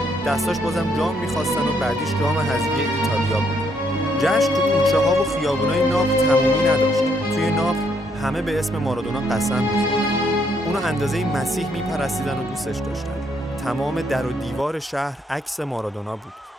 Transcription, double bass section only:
Already playing: F#1
0.24 F#1
1.13 F#1
1.99 G1
2.86 G1
3.72 G1
4.61 G1
5.50 G#1
6.39 G#1
7.25 G#1
8.12 G#1
9.00 E1
9.90 E1
10.78 A1
11.71 G#1
12.65 C#2
13.65 C#2

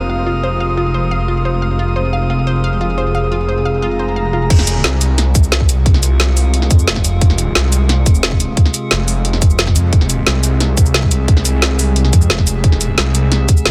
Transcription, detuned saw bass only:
Already playing: F1
4.50 F1
4.84 C2
5.35 C2
6.71 F2
6.88 F1
7.21 F1
7.55 C2
8.06 F1
8.91 F1
9.76 F2
9.93 F1
10.27 C2
10.77 C2
12.13 F2
12.30 F1
12.64 F1
12.98 C2
13.65 F1

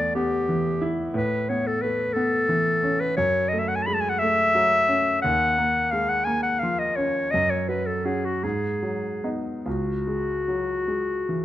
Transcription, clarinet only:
Already playing: D5
0.15 G4
1.15 B4
1.49 C#5
1.67 A4
1.82 B4
2.13 A4
3.00 B4
3.17 C#5
3.49 D#5
3.59 E5
3.68 F#5
3.76 G#5
3.82 A5
3.87 B5
3.94 A5
4.01 G#5
4.10 F#5
4.19 E5
5.22 F#5
5.91 F5
6.09 F#5
6.25 G#5
6.43 F#5
6.59 F5
6.79 D#5
6.96 C#5
7.31 D#5
7.50 C#5
7.69 B4
7.87 A4
8.05 G#4
8.26 F#4
8.44 G#4
9.65 F#4

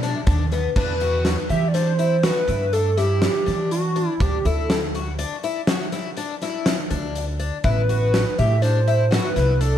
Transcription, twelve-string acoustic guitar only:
0.03 D4
0.27 D4
0.52 B3
0.77 D4
1.01 F#4
1.49 G4
1.75 D4
1.99 E4
2.23 F#4
2.48 E4
2.73 D4
2.97 E4
3.46 D4
3.96 D4
4.21 D4
4.46 E4
4.95 F#4
5.19 D4
5.44 E4
5.68 F#4
5.92 E4
6.17 D4
6.42 E4
6.91 D4
7.40 D4
7.64 E4
7.89 F#4
8.39 G4
8.62 D4
8.88 E4
9.11 F#4
9.36 E4
9.61 D4

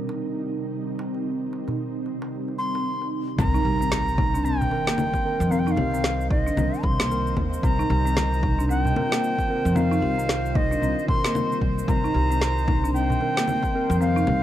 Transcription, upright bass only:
3.38 C2
3.65 C2
5.40 F2
5.77 C2
6.57 C2
6.84 C2
7.37 D#2
7.63 C2
7.90 C2
9.65 F2
10.02 C2
10.82 C2
11.62 C2
11.88 C2
12.14 C2
13.90 F2
14.27 C2

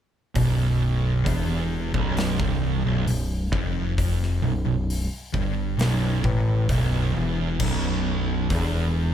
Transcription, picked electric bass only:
0.36 B0
1.26 E1
1.95 B0
2.41 C1
2.87 B0
3.09 B0
3.53 F1
4.43 B0
4.66 B0
5.34 G1
5.79 B0
6.25 A1
6.70 B0
7.17 E1
7.61 B0
8.51 E1

